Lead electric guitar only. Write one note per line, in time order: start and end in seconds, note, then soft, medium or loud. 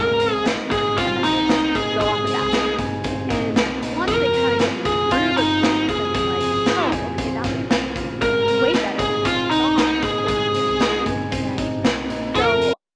0.00 0.42 A#4 medium
0.71 0.98 G#4 loud
0.97 1.24 F4 medium
1.24 1.77 D#4 medium
1.75 1.99 G#4 medium
2.01 2.75 G#4 medium
4.08 4.56 A#4 medium
4.86 5.10 G#4 medium
5.12 5.36 F4 medium
5.38 5.85 D#4 medium
5.89 6.14 G#4 medium
6.16 6.89 G#4 medium
8.22 8.70 A#4 loud
8.99 9.26 G#4 loud
9.25 9.50 F4 medium
9.51 10.04 D#4 medium
10.03 10.26 G#4 medium
10.27 11.02 G#4 medium
12.36 12.73 A#4 medium